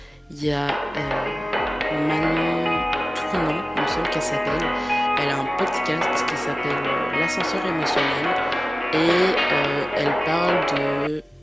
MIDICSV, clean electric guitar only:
0, 0, Header, 1, 2, 480
1, 0, Start_track
1, 0, Tempo, 559597
1, 596, Time_signature, 4, 2, 24, 8
1, 9497, End_track
2, 0, Start_track
2, 0, Title_t, "Clean electric guitar"
2, 0, Program_c, 0, 27
2, 592, Note_on_c, 0, 44, 43
2, 829, Note_on_c, 0, 51, 44
2, 1079, Note_on_c, 0, 56, 41
2, 1318, Note_on_c, 0, 59, 39
2, 1559, Note_on_c, 0, 63, 47
2, 1788, Note_off_c, 0, 56, 0
2, 1794, Note_off_c, 0, 44, 0
2, 1798, Note_on_c, 0, 56, 45
2, 2033, Note_off_c, 0, 51, 0
2, 2034, Note_off_c, 0, 59, 0
2, 2038, Note_on_c, 0, 59, 43
2, 2279, Note_on_c, 0, 68, 45
2, 2516, Note_on_c, 0, 44, 48
2, 2758, Note_on_c, 0, 51, 44
2, 2990, Note_off_c, 0, 56, 0
2, 3000, Note_on_c, 0, 56, 44
2, 3235, Note_off_c, 0, 59, 0
2, 3238, Note_on_c, 0, 59, 42
2, 3474, Note_off_c, 0, 63, 0
2, 3478, Note_off_c, 0, 68, 0
2, 3478, Note_on_c, 0, 63, 47
2, 3706, Note_off_c, 0, 56, 0
2, 3717, Note_off_c, 0, 44, 0
2, 3717, Note_on_c, 0, 56, 43
2, 3958, Note_off_c, 0, 51, 0
2, 3959, Note_off_c, 0, 59, 0
2, 3962, Note_on_c, 0, 59, 44
2, 4199, Note_on_c, 0, 68, 49
2, 4437, Note_off_c, 0, 56, 0
2, 4438, Note_off_c, 0, 68, 0
2, 4439, Note_on_c, 0, 35, 49
2, 4681, Note_on_c, 0, 42, 45
2, 4923, Note_on_c, 0, 47, 45
2, 5158, Note_off_c, 0, 59, 0
2, 5161, Note_on_c, 0, 54, 40
2, 5395, Note_off_c, 0, 63, 0
2, 5398, Note_on_c, 0, 58, 46
2, 5632, Note_off_c, 0, 47, 0
2, 5638, Note_off_c, 0, 35, 0
2, 5643, Note_on_c, 0, 47, 46
2, 5876, Note_off_c, 0, 54, 0
2, 5879, Note_off_c, 0, 42, 0
2, 5886, Note_on_c, 0, 54, 39
2, 6119, Note_on_c, 0, 63, 46
2, 6358, Note_on_c, 0, 35, 48
2, 6594, Note_on_c, 0, 42, 48
2, 6598, Note_off_c, 0, 58, 0
2, 6828, Note_off_c, 0, 47, 0
2, 6838, Note_on_c, 0, 47, 46
2, 7069, Note_off_c, 0, 54, 0
2, 7079, Note_on_c, 0, 54, 46
2, 7315, Note_on_c, 0, 58, 45
2, 7318, Note_off_c, 0, 63, 0
2, 7547, Note_off_c, 0, 47, 0
2, 7557, Note_off_c, 0, 35, 0
2, 7557, Note_on_c, 0, 47, 44
2, 7782, Note_off_c, 0, 54, 0
2, 7793, Note_on_c, 0, 54, 45
2, 7796, Note_off_c, 0, 42, 0
2, 8036, Note_on_c, 0, 63, 46
2, 8275, Note_off_c, 0, 54, 0
2, 8276, Note_off_c, 0, 58, 0
2, 8277, Note_off_c, 0, 47, 0
2, 8277, Note_off_c, 0, 63, 0
2, 8279, Note_on_c, 0, 37, 50
2, 8518, Note_on_c, 0, 44, 46
2, 8759, Note_on_c, 0, 49, 46
2, 9001, Note_on_c, 0, 52, 42
2, 9232, Note_on_c, 0, 56, 43
2, 9462, Note_off_c, 0, 49, 0
2, 9478, Note_off_c, 0, 37, 0
2, 9497, Note_off_c, 0, 44, 0
2, 9497, Note_off_c, 0, 52, 0
2, 9497, Note_off_c, 0, 56, 0
2, 9497, End_track
0, 0, End_of_file